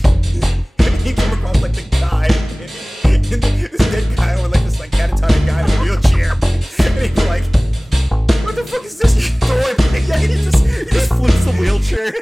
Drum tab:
HH |xxx-xxx-xxx-xxo-|xxx-xxxxxxx-xxx-|xxxxxxx-xxx-xxx-|xxxxxxxxxxx-xxxx|
SD |----o-o-----o---|----o-------o-o-|----o-o-----o---|----o-------o---|
BD |o---o---o---o---|o---o---o---o---|o---o---o---o---|o---o---o---o---|